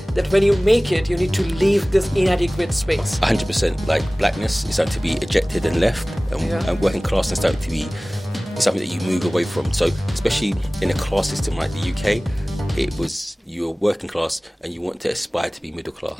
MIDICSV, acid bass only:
0, 0, Header, 1, 2, 480
1, 0, Start_track
1, 0, Tempo, 434783
1, 1053, Time_signature, 4, 2, 24, 8
1, 14431, End_track
2, 0, Start_track
2, 0, Title_t, "Acid bass"
2, 0, Program_c, 0, 38
2, 221, Note_on_c, 0, 43, 82
2, 258, Note_off_c, 0, 43, 0
2, 334, Note_on_c, 0, 55, 81
2, 404, Note_off_c, 0, 55, 0
2, 461, Note_on_c, 0, 43, 104
2, 574, Note_on_c, 0, 45, 101
2, 590, Note_off_c, 0, 43, 0
2, 678, Note_off_c, 0, 45, 0
2, 700, Note_on_c, 0, 43, 79
2, 738, Note_off_c, 0, 43, 0
2, 940, Note_on_c, 0, 50, 76
2, 1034, Note_off_c, 0, 50, 0
2, 1053, Note_on_c, 0, 43, 109
2, 1158, Note_off_c, 0, 43, 0
2, 1180, Note_on_c, 0, 43, 79
2, 1218, Note_off_c, 0, 43, 0
2, 1294, Note_on_c, 0, 43, 77
2, 1363, Note_off_c, 0, 43, 0
2, 1421, Note_on_c, 0, 43, 107
2, 1534, Note_on_c, 0, 45, 98
2, 1551, Note_off_c, 0, 43, 0
2, 1638, Note_off_c, 0, 45, 0
2, 1660, Note_on_c, 0, 55, 103
2, 1754, Note_off_c, 0, 55, 0
2, 1774, Note_on_c, 0, 46, 100
2, 1843, Note_off_c, 0, 46, 0
2, 2141, Note_on_c, 0, 43, 80
2, 2178, Note_off_c, 0, 43, 0
2, 2254, Note_on_c, 0, 43, 104
2, 2381, Note_on_c, 0, 48, 79
2, 2397, Note_off_c, 0, 43, 0
2, 2494, Note_on_c, 0, 43, 83
2, 2511, Note_off_c, 0, 48, 0
2, 2621, Note_on_c, 0, 55, 77
2, 2637, Note_off_c, 0, 43, 0
2, 2683, Note_off_c, 0, 55, 0
2, 2734, Note_on_c, 0, 48, 77
2, 2776, Note_off_c, 0, 48, 0
2, 2861, Note_on_c, 0, 43, 101
2, 2898, Note_off_c, 0, 43, 0
2, 2974, Note_on_c, 0, 44, 110
2, 3078, Note_off_c, 0, 44, 0
2, 3100, Note_on_c, 0, 44, 77
2, 3138, Note_off_c, 0, 44, 0
2, 3213, Note_on_c, 0, 44, 82
2, 3283, Note_off_c, 0, 44, 0
2, 3341, Note_on_c, 0, 44, 106
2, 3453, Note_on_c, 0, 46, 100
2, 3470, Note_off_c, 0, 44, 0
2, 3558, Note_off_c, 0, 46, 0
2, 3581, Note_on_c, 0, 56, 105
2, 3674, Note_off_c, 0, 56, 0
2, 3694, Note_on_c, 0, 47, 99
2, 3764, Note_off_c, 0, 47, 0
2, 4061, Note_on_c, 0, 44, 78
2, 4098, Note_off_c, 0, 44, 0
2, 4173, Note_on_c, 0, 56, 81
2, 4243, Note_off_c, 0, 56, 0
2, 4300, Note_on_c, 0, 44, 106
2, 4414, Note_on_c, 0, 46, 98
2, 4430, Note_off_c, 0, 44, 0
2, 4518, Note_off_c, 0, 46, 0
2, 4540, Note_on_c, 0, 44, 77
2, 4578, Note_off_c, 0, 44, 0
2, 4780, Note_on_c, 0, 51, 75
2, 4873, Note_off_c, 0, 51, 0
2, 4893, Note_on_c, 0, 44, 111
2, 4998, Note_off_c, 0, 44, 0
2, 5020, Note_on_c, 0, 44, 79
2, 5058, Note_off_c, 0, 44, 0
2, 5133, Note_on_c, 0, 44, 84
2, 5203, Note_off_c, 0, 44, 0
2, 5261, Note_on_c, 0, 44, 105
2, 5374, Note_on_c, 0, 46, 96
2, 5390, Note_off_c, 0, 44, 0
2, 5478, Note_off_c, 0, 46, 0
2, 5500, Note_on_c, 0, 56, 108
2, 5594, Note_off_c, 0, 56, 0
2, 5614, Note_on_c, 0, 47, 100
2, 5684, Note_off_c, 0, 47, 0
2, 5981, Note_on_c, 0, 44, 84
2, 6018, Note_off_c, 0, 44, 0
2, 6095, Note_on_c, 0, 56, 76
2, 6164, Note_off_c, 0, 56, 0
2, 6222, Note_on_c, 0, 44, 105
2, 6335, Note_on_c, 0, 46, 99
2, 6351, Note_off_c, 0, 44, 0
2, 6439, Note_off_c, 0, 46, 0
2, 6462, Note_on_c, 0, 44, 80
2, 6498, Note_off_c, 0, 44, 0
2, 6701, Note_on_c, 0, 51, 79
2, 6794, Note_off_c, 0, 51, 0
2, 6815, Note_on_c, 0, 44, 108
2, 6919, Note_off_c, 0, 44, 0
2, 6942, Note_on_c, 0, 44, 75
2, 6978, Note_off_c, 0, 44, 0
2, 7055, Note_on_c, 0, 44, 81
2, 7124, Note_off_c, 0, 44, 0
2, 7181, Note_on_c, 0, 44, 110
2, 7295, Note_on_c, 0, 46, 102
2, 7311, Note_off_c, 0, 44, 0
2, 7399, Note_off_c, 0, 46, 0
2, 7421, Note_on_c, 0, 56, 104
2, 7514, Note_off_c, 0, 56, 0
2, 7534, Note_on_c, 0, 47, 101
2, 7604, Note_off_c, 0, 47, 0
2, 7901, Note_on_c, 0, 44, 79
2, 7938, Note_off_c, 0, 44, 0
2, 8014, Note_on_c, 0, 56, 78
2, 8084, Note_off_c, 0, 56, 0
2, 8141, Note_on_c, 0, 44, 105
2, 8254, Note_on_c, 0, 46, 100
2, 8270, Note_off_c, 0, 44, 0
2, 8358, Note_off_c, 0, 46, 0
2, 8381, Note_on_c, 0, 44, 79
2, 8418, Note_off_c, 0, 44, 0
2, 8620, Note_on_c, 0, 51, 78
2, 8714, Note_off_c, 0, 51, 0
2, 8733, Note_on_c, 0, 44, 109
2, 8838, Note_off_c, 0, 44, 0
2, 8859, Note_on_c, 0, 44, 83
2, 8897, Note_off_c, 0, 44, 0
2, 8973, Note_on_c, 0, 44, 79
2, 9043, Note_off_c, 0, 44, 0
2, 9100, Note_on_c, 0, 44, 103
2, 9213, Note_on_c, 0, 46, 100
2, 9229, Note_off_c, 0, 44, 0
2, 9318, Note_off_c, 0, 46, 0
2, 9340, Note_on_c, 0, 56, 107
2, 9433, Note_off_c, 0, 56, 0
2, 9453, Note_on_c, 0, 47, 100
2, 9523, Note_off_c, 0, 47, 0
2, 9820, Note_on_c, 0, 44, 82
2, 9933, Note_on_c, 0, 56, 76
2, 9950, Note_off_c, 0, 44, 0
2, 10038, Note_off_c, 0, 56, 0
2, 10060, Note_on_c, 0, 56, 102
2, 10122, Note_off_c, 0, 56, 0
2, 10173, Note_on_c, 0, 44, 84
2, 10243, Note_off_c, 0, 44, 0
2, 10301, Note_on_c, 0, 44, 109
2, 10363, Note_off_c, 0, 44, 0
2, 10414, Note_on_c, 0, 44, 108
2, 10483, Note_off_c, 0, 44, 0
2, 10541, Note_on_c, 0, 44, 77
2, 10603, Note_off_c, 0, 44, 0
2, 10653, Note_on_c, 0, 43, 110
2, 10758, Note_off_c, 0, 43, 0
2, 10780, Note_on_c, 0, 43, 80
2, 10818, Note_off_c, 0, 43, 0
2, 10893, Note_on_c, 0, 43, 84
2, 10963, Note_off_c, 0, 43, 0
2, 11020, Note_on_c, 0, 43, 101
2, 11134, Note_on_c, 0, 45, 103
2, 11150, Note_off_c, 0, 43, 0
2, 11238, Note_off_c, 0, 45, 0
2, 11260, Note_on_c, 0, 55, 105
2, 11354, Note_off_c, 0, 55, 0
2, 11374, Note_on_c, 0, 46, 99
2, 11443, Note_off_c, 0, 46, 0
2, 11741, Note_on_c, 0, 43, 82
2, 11778, Note_off_c, 0, 43, 0
2, 11854, Note_on_c, 0, 55, 78
2, 11924, Note_off_c, 0, 55, 0
2, 11981, Note_on_c, 0, 43, 105
2, 12094, Note_on_c, 0, 45, 100
2, 12111, Note_off_c, 0, 43, 0
2, 12199, Note_off_c, 0, 45, 0
2, 12221, Note_on_c, 0, 43, 81
2, 12258, Note_off_c, 0, 43, 0
2, 12461, Note_on_c, 0, 50, 76
2, 12554, Note_off_c, 0, 50, 0
2, 12575, Note_on_c, 0, 43, 108
2, 12679, Note_off_c, 0, 43, 0
2, 12701, Note_on_c, 0, 43, 81
2, 12738, Note_off_c, 0, 43, 0
2, 12814, Note_on_c, 0, 43, 83
2, 12884, Note_off_c, 0, 43, 0
2, 12941, Note_on_c, 0, 43, 102
2, 13054, Note_on_c, 0, 45, 96
2, 13070, Note_off_c, 0, 43, 0
2, 13158, Note_off_c, 0, 45, 0
2, 13181, Note_on_c, 0, 55, 101
2, 13274, Note_off_c, 0, 55, 0
2, 13294, Note_on_c, 0, 46, 106
2, 13364, Note_off_c, 0, 46, 0
2, 13661, Note_on_c, 0, 43, 82
2, 13698, Note_off_c, 0, 43, 0
2, 13774, Note_on_c, 0, 55, 80
2, 13844, Note_off_c, 0, 55, 0
2, 13901, Note_on_c, 0, 43, 103
2, 14014, Note_on_c, 0, 45, 101
2, 14031, Note_off_c, 0, 43, 0
2, 14118, Note_off_c, 0, 45, 0
2, 14141, Note_on_c, 0, 43, 81
2, 14178, Note_off_c, 0, 43, 0
2, 14381, Note_on_c, 0, 50, 75
2, 14431, Note_off_c, 0, 50, 0
2, 14431, End_track
0, 0, End_of_file